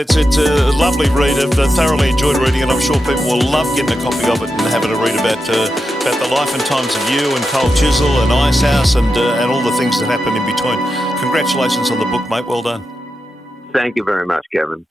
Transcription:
0.09 analog synth bass B1, felt piano D3 B3 F#4 C#5, supersaw synth F#3 B3 C#4 D4 B4, string section B3, analog synth lead B5, kick, snare, closed hi-hat, riser, shaker
0.22 closed hi-hat, shaker
0.34 open hi-hat
0.45 analog synth bass B1, supersaw synth F#3 B3 C#4 D4 A4, analog synth lead A5, closed hi-hat, shaker
0.57 kick, snare, closed hi-hat, shaker
0.69 closed hi-hat, shaker
0.81 analog synth bass B1, supersaw synth F#3 B3 C#4 D4 B4, analog synth lead B5, open hi-hat
0.93 closed hi-hat, shaker
1.04 felt piano B3 D4 F#4 C#5, kick, snare, closed hi-hat, shaker
1.16 analog synth bass B1, supersaw synth F#3 B3 C#4 D4 B4, analog synth lead B5, closed hi-hat, shaker
1.27 felt piano D3 B3 F#4 C#5, open hi-hat
1.40 closed hi-hat, shaker
1.52 kick, snare, closed hi-hat, shaker
1.64 analog synth bass B1, supersaw synth F#3 B3 C#4 D4 B4, analog synth lead B5, closed hi-hat, shaker
1.75 open hi-hat
1.87 closed hi-hat, shaker
1.98 analog synth bass B1, felt piano D3 B3 F#4 C#5, supersaw synth F#3 B3 C#4 D4 B4, analog synth lead B5, kick, snare, closed hi-hat, shaker
2.11 closed hi-hat, shaker
2.23 open hi-hat
2.34 analog synth bass B1, supersaw synth F#3 B3 C#4 D4 A4, analog synth lead A5, closed hi-hat, shaker
2.46 kick, snare, closed hi-hat, shaker
2.58 closed hi-hat, shaker
2.70 analog synth bass B1, supersaw synth F#3 B3 C#4 D4 B4, analog synth lead B5, open hi-hat
2.82 closed hi-hat, shaker
2.93 kick, snare, closed hi-hat, shaker
3.05 analog synth bass B1, supersaw synth F#3 B3 C#4 D4 B4, analog synth lead B5, closed hi-hat, shaker
3.16 felt piano D3 B3 F#4 C#5, open hi-hat
3.29 closed hi-hat, shaker
3.41 kick, snare, closed hi-hat, shaker
3.52 analog synth bass B1, supersaw synth F#3 B3 C#4 D4 B4, analog synth lead B5, closed hi-hat, shaker
3.64 open hi-hat
3.76 closed hi-hat, shaker
3.87 analog synth bass E1, string section D3 G3 E4, supersaw synth G3 B3 D4 E4 B4, felt piano B3 E4 G4 D5, analog synth lead B5, kick, snare, closed hi-hat, shaker
4.00 closed hi-hat, shaker
4.12 snare, open hi-hat
4.23 analog synth bass E1, supersaw synth G3 B3 D4 E4 A4, analog synth lead A5, closed hi-hat, shaker
4.35 kick, snare, closed hi-hat, shaker
4.47 closed hi-hat, shaker
4.59 analog synth bass E1, supersaw synth G3 B3 D4 E4 B4, analog synth lead B5, snare, open hi-hat
4.71 closed hi-hat, shaker
4.81 analog synth bass E1, supersaw synth G3 B3 D4 E4 B4, felt piano B3 E4 G4 D5, analog synth lead B5, kick, snare, closed hi-hat, shaker
4.94 closed hi-hat, shaker
5.06 snare, open hi-hat
5.18 analog synth bass E2, supersaw synth G3 B3 D4 E4 A4, analog synth lead A5, closed hi-hat, shaker
5.30 kick, snare, closed hi-hat, shaker
5.42 closed hi-hat, shaker
5.53 analog synth bass E2, supersaw synth G3 B3 D4 E4 B4, analog synth lead B5, snare, open hi-hat
5.65 closed hi-hat, shaker
5.76 analog synth bass A1, string section B2 A3 C#4, supersaw synth G3 B3 C#4 E4 B4, felt piano B3 E4 G4 C#5, analog synth lead B5, kick, snare, closed hi-hat, shaker
5.89 snare, closed hi-hat, shaker
6.01 snare, open hi-hat
6.12 analog synth bass A1, supersaw synth G3 B3 C#4 E4 A4, analog synth lead A5, snare, shaker
6.23 analog synth bass A1, supersaw synth G3 B3 C#4 E4 B4, felt piano B3 E4 G4 C#5, analog synth lead B5, kick, snare, closed hi-hat, shaker
6.36 snare, closed hi-hat, shaker
6.48 snare, open hi-hat
6.60 analog synth bass A1, supersaw synth G3 B3 C#4 E4 A4, analog synth lead A5, snare, shaker
6.70 analog synth bass A1, supersaw synth G3 B3 C#4 E4 B4, felt piano B3 E4 G4 C#5, analog synth lead B5, kick, snare, closed hi-hat, shaker
6.77 snare
6.83 snare, closed hi-hat, shaker
6.89 snare
6.94 analog synth bass A1, supersaw synth G3 B3 C#4 E4 B4, felt piano B3 E4 G4 C#5, analog synth lead B5, snare, open hi-hat
7.01 snare
7.07 snare, closed hi-hat, shaker
7.13 snare
7.17 analog synth bass A2, supersaw synth G3 B3 C#4 E4 B4, felt piano B3 E4 G4 C#5, analog synth lead B5, kick, snare, closed hi-hat, shaker
7.25 snare
7.30 snare, closed hi-hat, shaker
7.36 snare
7.41 analog synth bass A2, supersaw synth G3 B3 C#4 E4 B4, felt piano B3 E4 G4 C#5, analog synth lead B5, snare, open hi-hat
7.48 snare
7.54 snare, closed hi-hat, shaker
7.60 snare
7.64 analog synth bass B1, felt piano D3 B3 F#4 C#5, supersaw synth F#3 B3 C#4 D4 B4, string section B3, kick, crash
8.60 snare
8.72 snare
8.84 kick

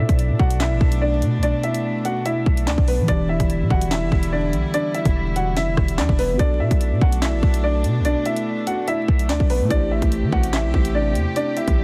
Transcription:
Already playing: synth keys B2 B3 A4 D5, string section B2 A3 D4
0.00 grand piano E4 E5
0.09 808-style bass B1, kick, closed hi-hat
0.19 closed hi-hat
0.30 808-style bass B2
0.39 808-style bass B1, grand piano F#4 F#5, kick
0.50 closed hi-hat
0.60 grand piano E4 E5, snare, clap, closed hi-hat
0.71 808-style bass A1
0.81 808-style bass B1, kick
0.92 closed hi-hat
1.01 grand piano D4 D5
1.22 808-style bass B2, closed hi-hat
1.38 808-style bass B1
1.43 grand piano D4 D5, closed hi-hat
1.64 grand piano E4 E5, closed hi-hat
1.74 closed hi-hat
2.05 grand piano F#4 F#5, closed hi-hat
2.25 grand piano E4 E5, closed hi-hat
2.46 808-style bass B1, kick
2.57 closed hi-hat
2.67 808-style bass D2, grand piano D4 D5, snare, clap
2.78 808-style bass B1, kick
2.88 grand piano B3 B4, open hi-hat
2.99 808-style bass B2
3.03 synth keys E3 B3
3.08 808-style bass E1, string section D3 G3 E4, grand piano D4 D5, synth keys G4, kick, closed hi-hat
3.14 synth keys D5
3.29 grand piano E4 E5
3.40 808-style bass E1, kick, closed hi-hat
3.50 closed hi-hat
3.61 808-style bass B2
3.70 808-style bass E1, grand piano F#4 F#5, kick
3.81 closed hi-hat
3.91 grand piano E4 E5, snare, clap, closed hi-hat
4.02 808-style bass F#1
4.12 808-style bass E1, kick
4.23 closed hi-hat
4.32 grand piano D4 D5
4.53 808-style bass B1, closed hi-hat
4.74 grand piano D4 D5, closed hi-hat
4.95 grand piano E4 E5, closed hi-hat
5.05 808-style bass E1, kick, closed hi-hat
5.36 grand piano F#4 F#5, closed hi-hat
5.57 808-style bass F#1, grand piano E4 E5, snare, closed hi-hat
5.68 808-style bass E1
5.77 808-style bass E1, kick, cross-stick
5.88 closed hi-hat
5.98 808-style bass E2, grand piano D4 D5, snare, clap
6.09 808-style bass E1, kick
6.19 grand piano B3 B4, open hi-hat
6.30 808-style bass G1
6.34 synth keys B3 F#4
6.39 808-style bass B1, string section B2 A3 D4, grand piano D4 D5, synth keys A4, kick, closed hi-hat
6.45 synth keys D5
6.60 808-style bass B2, grand piano E4 E5
6.71 808-style bass B1, kick, closed hi-hat
6.81 closed hi-hat
6.92 808-style bass B2
7.01 808-style bass B1, grand piano F#4 F#5, kick
7.12 closed hi-hat
7.22 grand piano E4 E5, snare, clap, closed hi-hat
7.33 808-style bass A1
7.43 808-style bass B1, kick
7.54 closed hi-hat
7.64 grand piano D4 D5
7.84 808-style bass B2, closed hi-hat
8.00 808-style bass B1
8.05 grand piano D4 D5, closed hi-hat
8.26 grand piano E4 E5, closed hi-hat
8.37 closed hi-hat
8.67 grand piano F#4 F#5, closed hi-hat
8.88 grand piano E4 E5, closed hi-hat
9.08 808-style bass B1, kick
9.19 closed hi-hat
9.29 808-style bass D2, grand piano D4 D5, snare, clap
9.40 808-style bass B1, kick
9.50 grand piano B3 B4, open hi-hat
9.61 808-style bass B2
9.65 synth keys A3 E4
9.70 808-style bass A1, string section C3 G4, grand piano D4 D5, synth keys G4, kick, closed hi-hat
9.76 synth keys C5
9.91 grand piano E4 E5
10.02 808-style bass A1, kick, closed hi-hat
10.12 closed hi-hat
10.23 808-style bass E3
10.33 808-style bass A1, grand piano F#4 F#5, kick
10.43 closed hi-hat
10.53 grand piano E4 E5, snare, clap, closed hi-hat
10.64 808-style bass B1
10.74 808-style bass A1, kick
10.85 closed hi-hat
10.95 grand piano D4 D5
11.15 808-style bass E2, closed hi-hat
11.36 grand piano D4 D5, closed hi-hat
11.57 grand piano E4 E5, closed hi-hat
11.68 808-style bass A1, kick, closed hi-hat

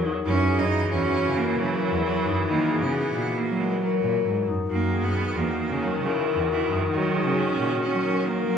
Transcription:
Already playing: cello E2, viola F#3, harp F#4 G#4 A#4
0.04 harp D#4
0.25 cello F#2 C#4, viola E3, harp F#4
0.48 harp G#4
0.59 cello F#2 D#4
0.91 cello E2 C#4, harp F#4
1.25 cello C#3
1.37 cello A#3, harp A#4
1.59 cello C#3 F#3, harp A#4
1.92 cello E2
2.03 cello F#3, harp F#4
2.25 cello F#2, harp D#4
2.48 cello D#3 A#3, harp F#4
2.70 harp G#4
2.81 cello C#3 B3
3.13 cello A#2, harp F#4
3.38 cello A#3
3.47 cello F#3
3.59 cello G#3, harp A#4
3.81 cello F#3, harp A#4
4.02 cello A#2
4.25 cello G#2, harp F#4
4.47 cello F#2, harp D#4
4.69 cello F#2 A#3, viola D#3, harp F#4
4.92 harp G#4
5.02 cello F#2 B3
5.35 cello E2 A#3, harp F#4
5.69 cello C#3
5.80 cello F#3, harp A#4
6.02 cello C#3 E3, harp A#4
6.35 cello E2
6.47 cello E3, harp F#4
6.68 cello F#2, harp D#4
6.90 cello D#3 F#3, harp F#4
7.13 harp G#4
7.24 cello C#3
7.39 cello C#4
7.57 cello A#2, harp F#4
7.82 cello C#4
7.90 cello F#3
8.02 harp A#4
8.24 cello A#3, harp A#4
8.46 cello F#3

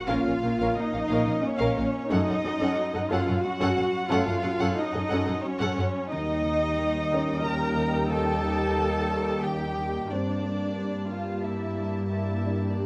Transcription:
Already playing: harp F3, cello section F#4, felt piano A#4 A#5, impact
0.08 double bass section A#1, harp A#2, french horn section A#3 C#4, viola section C#4 A#4, cello section F4, violin section F5
0.25 double bass section A#1, viola section C#4 A#4, violin section F5
0.42 double bass section A#1, harp A#2, viola section C#4 A#4, violin section F5
0.58 double bass section A#1, viola section C#4 A#4, violin section F5
0.77 harp A#2, cello section D#4, violin section D#5
0.92 double bass section A#1, viola section C#4 A#4, violin section F5
1.08 double bass section A#1, harp A#2, viola section C#4 A#4, violin section F5
1.26 double bass section A#1, viola section C#4 A#4, violin section F5
1.41 harp A#2, cello section C#4, violin section C#5, felt piano D#5
1.58 double bass section A#1, viola section C#4 A#4, violin section F5
1.77 double bass section A#1, harp A#2, viola section C#4 A#4, violin section F5
2.10 harp F#2, double bass section F#2, french horn section A3 C#4, viola section C#4 A4, cello section D#4, violin section D#5 F#5
2.27 double bass section F#2, viola section C#4 A4, violin section F#5
2.43 harp F#2, double bass section F#2, viola section C#4 A4, violin section F#5
2.60 double bass section F#2, viola section C#4 A4, violin section F#5
2.78 harp F#2
2.93 double bass section F#2, viola section C#4 A4, violin section F#5
3.10 harp F#2, double bass section F#2, viola section C#4 A4, cello section F4, violin section F5 F#5
3.27 double bass section F#2, viola section C#4 A4, violin section F#5
3.44 harp F#2, cello section F#4, violin section F#5
3.60 double bass section F#2, viola section C#4 A4, violin section F#5
3.76 double bass section F#2, harp F#2, viola section C#4 A4, violin section F#5
4.10 double bass section F#2, harp F#2, french horn section A3 C#4, viola section C#4 A4, cello section F4, felt piano A4 A5, violin section F5 F#5
4.26 double bass section F#2, viola section C#4 A4, violin section F#5
4.42 double bass section F#2, harp F#2, viola section C#4 A4, violin section F#5
4.58 double bass section F#2, viola section C#4 A4, violin section F#5
4.77 harp F#2, cello section D#4, violin section D#5
4.92 double bass section F#2, viola section C#4 A4, violin section F#5
5.09 double bass section F#2, harp F#2, viola section C#4 A4, violin section F#5
5.26 double bass section F#2, viola section C#4 A4, violin section F#5
5.45 harp F#2, cello section C#4, violin section C#5
5.60 double bass section F#2, viola section C#4 A4, violin section F#5
5.77 double bass section F#2, harp F#2, viola section C#4 A4, violin section F#5
6.09 double bass section D#2, harp D#3, french horn section G3 A#3, cello section D#4, viola section D#4 G4, violin section D#5 G5
6.45 harp D#3
6.78 harp D#3
7.12 harp D#3, felt piano C#4 C#5
7.44 harp D#3, cello section A#4, violin section A#5
7.77 harp D#3
8.09 harp D#3, cello section A4, violin section A5
8.44 harp D#3
8.78 harp D#3
9.10 harp D#3
9.42 harp D#3, cello section G4, violin section G5
9.78 harp D#3
10.10 double bass section G2, harp G2, french horn section G3 A#3, viola section A#3 G4, felt piano C4 C5, cello section D4, violin section D5 A5
10.44 harp G2
10.77 harp G2
11.10 harp G2, cello section F4, violin section F5
11.43 harp G2, cello section E4, violin section E5
11.79 harp G2
12.08 harp G2, cello section E4, violin section E5
12.43 harp G2, felt piano D4 D5
12.75 harp G2, cello section D4, violin section D5

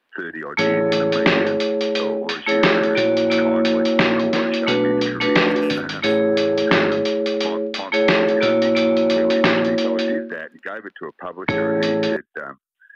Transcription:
0.57 fingered electric bass A1, vibraphone A3 E4 G#4 C#5, closed hi-hat
0.92 closed hi-hat
1.12 closed hi-hat
1.26 fingered electric bass G#1, snare, closed hi-hat
1.47 closed hi-hat
1.60 closed hi-hat
1.81 closed hi-hat
1.95 closed hi-hat
2.29 closed hi-hat
2.47 vibraphone A3 E4 G#4 C#5, closed hi-hat
2.63 snare, closed hi-hat
2.83 closed hi-hat
2.95 fingered electric bass A#1, vibraphone A#3 E4 F#4 C#5, closed hi-hat
3.17 closed hi-hat
3.30 vibraphone A#3 E4 F#4 C#5, closed hi-hat
3.65 closed hi-hat
3.85 closed hi-hat
3.99 fingered electric bass A#1, snare, closed hi-hat
4.19 closed hi-hat
4.33 snare, closed hi-hat
4.54 closed hi-hat
4.67 fingered electric bass B1, vibraphone A3 D4 F#4 B4, closed hi-hat
5.01 closed hi-hat
5.20 vibraphone A3 D4 F#4 B4, closed hi-hat
5.35 snare, closed hi-hat
5.56 closed hi-hat
5.70 fingered electric bass G#1, closed hi-hat
5.89 closed hi-hat
6.02 fingered electric bass A1, vibraphone A3 E4 G#4 C#5, closed hi-hat
6.37 closed hi-hat
6.58 closed hi-hat
6.71 fingered electric bass G#1, snare, closed hi-hat
6.92 closed hi-hat
7.05 closed hi-hat
7.26 closed hi-hat
7.41 closed hi-hat
7.74 closed hi-hat
7.92 vibraphone A3 E4 G#4 C#5, closed hi-hat
8.08 snare, closed hi-hat
8.29 closed hi-hat
8.41 fingered electric bass A#1, vibraphone A#3 E4 F#4 C#5, closed hi-hat
8.62 closed hi-hat
8.75 vibraphone A#3 E4 F#4 C#5, closed hi-hat
8.97 closed hi-hat
9.10 closed hi-hat
9.30 closed hi-hat
9.44 fingered electric bass A#1, snare, closed hi-hat
9.65 closed hi-hat
9.78 closed hi-hat
9.99 closed hi-hat
11.48 fingered electric bass A1, vibraphone A3 E4 G#4 C#5, kick, closed hi-hat
11.83 closed hi-hat
12.03 closed hi-hat

